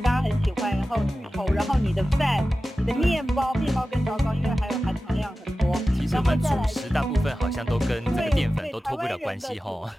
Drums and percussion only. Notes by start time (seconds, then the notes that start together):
0.05 kick, closed hi-hat
0.32 closed hi-hat
0.45 kick
0.58 snare, closed hi-hat
0.83 closed hi-hat
0.96 snare
1.09 closed hi-hat
1.34 closed hi-hat
1.48 kick
1.60 snare, closed hi-hat
1.73 kick, snare
1.86 open hi-hat
2.12 kick, closed hi-hat
2.38 closed hi-hat
2.51 kick
2.64 snare, closed hi-hat
2.90 closed hi-hat
3.03 kick, snare
3.17 closed hi-hat
3.29 kick, snare
3.42 closed hi-hat
3.56 snare
3.67 snare, closed hi-hat
3.93 open hi-hat
4.19 kick, closed hi-hat
4.45 closed hi-hat
4.58 kick
4.71 snare, closed hi-hat
4.97 closed hi-hat
5.10 snare
5.22 closed hi-hat
5.35 snare
5.48 closed hi-hat
5.61 kick
5.74 snare, closed hi-hat
5.87 kick, snare
6.00 open hi-hat
6.25 kick, closed hi-hat
6.51 closed hi-hat
6.64 kick
6.76 snare, closed hi-hat
7.02 closed hi-hat
7.16 kick, snare
7.29 closed hi-hat
7.41 kick, snare
7.54 closed hi-hat
7.68 snare
7.80 snare, closed hi-hat
8.06 snare, open hi-hat
8.32 kick, closed hi-hat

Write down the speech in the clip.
大家很喜欢。然后芋头，哦、然后你的饭。你的面包，面包更糟糕，因为还有含糖量很多。其实我们主食大部分好像都跟这个淀粉都脱不了关系哈。